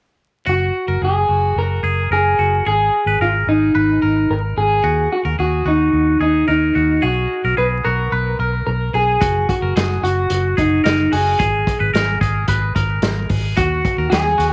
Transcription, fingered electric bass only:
0.47 0.69 F#1 medium
0.88 0.99 F#1 medium
1.02 1.24 F#1 medium
1.29 1.51 F#1 medium
1.56 1.79 F#1 medium
1.83 2.06 F#1 medium
2.11 2.33 F#1 medium
2.39 2.61 F#1 medium
2.66 2.88 G#1 medium
3.06 3.18 G#1 medium
3.20 3.43 G#1 medium
3.47 3.70 G#1 medium
3.75 3.98 G#1 loud
4.03 4.25 G#1 medium
4.30 4.52 G#1 medium
4.57 4.80 G#1 medium
4.84 5.06 D#2 medium
5.25 5.36 D#2 medium
5.39 5.61 D#2 loud
5.65 5.88 D#2 medium
5.93 6.16 D#2 medium
6.20 6.43 D#2 medium
6.48 6.71 D#2 medium
6.76 6.98 D#2 medium
7.03 7.25 B1 medium
7.44 7.55 B1 medium
7.58 7.80 B1 medium
7.85 8.07 B1 medium
8.12 8.34 B1 medium
8.39 8.62 B1 medium
8.67 8.89 B1 medium
8.94 9.16 B1 medium
9.21 9.44 F#1 medium
9.62 9.73 F#1 medium
9.76 9.98 F#1 medium
10.02 10.25 F#1 medium
10.30 10.53 F#1 medium
10.58 10.80 F#1 medium
10.85 11.07 F#1 medium
11.12 11.35 F#1 medium
11.40 11.62 G#1 medium
11.80 11.92 G#1 loud
11.94 12.16 G#1 medium
12.21 12.44 G#1 medium
12.48 12.71 G#1 loud
12.76 12.98 G#1 medium
13.02 13.25 G#1 medium
13.30 13.53 G#1 medium
13.58 13.80 D#2 medium
13.98 14.10 D#2 medium
14.12 14.34 D#2 medium
14.39 14.53 D#2 medium

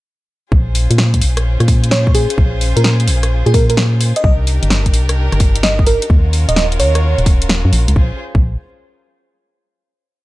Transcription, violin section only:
0.52 4.20 C#4 medium
0.52 4.20 F4 medium
0.52 4.20 G#4 medium
0.52 4.20 C5 medium
4.24 6.08 D4 medium
4.24 6.08 D#4 medium
4.24 6.08 G4 medium
4.24 6.08 A#4 medium
6.10 7.94 C#4 medium
6.10 7.94 F4 medium
6.10 7.94 F#4 medium
6.10 7.94 A#4 medium
7.96 8.18 C#4 medium
7.96 8.18 F4 medium
7.96 8.18 G#4 medium
7.96 8.18 C5 medium

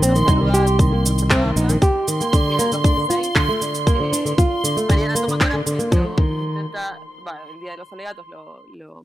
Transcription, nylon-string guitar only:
0.02 0.14 C4 medium
0.15 0.27 D#3 medium
0.28 0.40 D#4 medium
0.41 0.48 D#3 medium
0.54 0.78 G4 loud
0.80 0.92 D#3 medium
0.92 1.04 A#3 medium
1.05 1.29 D#3 medium
1.31 1.42 C4 medium
1.44 1.55 D#3 medium
1.57 1.68 D#4 medium
1.70 1.76 D#3 medium
1.82 2.06 G4 loud
2.08 2.20 D#3 medium
2.21 2.32 A#3 medium
2.33 2.58 D3 medium
2.59 2.70 A#3 loud
2.72 2.83 D3 medium
2.84 2.96 D4 medium
2.97 3.04 D3 medium
3.10 3.34 F4 medium
3.35 3.48 D3 medium
3.49 3.60 A3 medium
3.61 3.86 D3 medium
3.87 3.98 A#3 medium
4.00 4.11 D3 medium
4.12 4.24 D4 medium
4.25 4.33 D3 medium
4.38 4.62 F4 medium
4.64 4.76 D3 medium
4.77 4.88 A3 medium
4.89 5.14 D3 medium
5.15 5.27 A#3 medium
5.28 5.39 D3 medium
5.40 5.52 D4 medium
5.53 5.61 D3 medium
5.66 5.78 D3 medium
5.79 5.90 A#3 medium
5.92 6.03 F3 medium
6.04 6.16 A3 medium
6.17 6.65 D#3 medium

